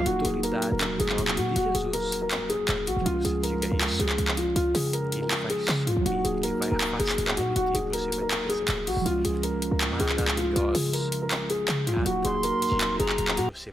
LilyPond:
<<
  \new Staff \with { instrumentName = "Flute" } { \time 4/4 \key ees \minor \tempo 4 = 160 r1 | r1 | r1 | r1 |
r1 | r1 | r1 | r1 |
r8 c'''2 bes''4. | }
  \new Staff \with { instrumentName = "Grand piano" } { \time 4/4 \key ees \minor ges'8 aes'8 bes'8. bes'8. aes'4 ges'8 | ges'8 aes'8 bes'8. bes'8. aes'4 ges'8 | f'8 aes'8 bes'8. bes'8. aes'4 f'8 | f'8 aes'8 bes'8. bes'8. aes'4 f'8 |
ges'8 aes'8 bes'8. bes'8. aes'4 ges'8 | ges'8 aes'8 bes'8. bes'8. aes'4 ges'8 | f'8 aes'8 bes'8. bes'8. aes'4 f'8 | f'8 aes'8 bes'8. bes'8. aes'4 f'8 |
ges'8 aes'8 bes'8. bes'8. aes'4 ges'8 | }
  \new Staff \with { instrumentName = "Synth keys" } { \time 4/4 \key ees \minor <ges bes ees' ges'>1~ | <ges bes ees' ges'>1 | <f aes des' f'>1~ | <f aes des' f'>1 |
<ges bes ees' ges'>1~ | <ges bes ees' ges'>1 | <f aes des' f'>1~ | <f aes des' f'>1 |
<ges bes ees' ges'>1 | }
  \new Staff \with { instrumentName = "808-style bass" } { \clef bass \time 4/4 \key ees \minor ees,,8 ees,,8. r8 ees,,8. ges,,8 ees,,8 bes,8 | ees,,8 ees,,2~ ees,,8 ees,,8 bes,,16 ees,,16 | des,8 des,8. c,8 des,8 f,16 des,8 des,4 | des,8 des2~ des8 des8 aes,16 des,16 |
ees,,8 ees,,8. r8 ees,,8. ges,,8 ees,,8 bes,8 | ees,,8 ees,,2~ ees,,8 ees,,8 bes,,16 ees,,16 | des,8 des,8. c,8 des,8 f,16 des,8 des,4 | des,8 des2~ des8 des8 aes,16 des,16 |
ees,,8 ees,,8. r8 ees,,8. ges,,8 ees,,8 bes,8 | }
  \new DrumStaff \with { instrumentName = "Drums" } \drummode { \time 4/4 hh8 hh8 hh8 hh8 <hc hh>8 hh16 hc16 hh16 hc16 hh8 | hh8 hh8 hh8 hh8 <hc hh>8 hh8 <hc hh>8 hh8 | hh8 hh8 hh8 hh8 <hc hh>8 hh16 hc16 hh16 hc16 hh8 | hh8 hho8 hh8 hh8 <hc hh>8 hh8 <hc hh>8 hh8 |
hh8 hh8 hh8 hh8 <hc hh>8 hh16 hc16 hh16 hc16 hh8 | hh8 hh8 hh8 hh8 <hc hh>8 hh8 <hc hh>8 hh8 | hh8 hh8 hh8 hh8 <hc hh>8 hh16 hc16 hh16 hc16 hh8 | hh8 hho8 hh8 hh8 <hc hh>8 hh8 <hc hh>8 hh8 |
hh8 hh8 hh8 hh8 <hc hh>8 hh16 hc16 hh16 hc16 hh8 | }
>>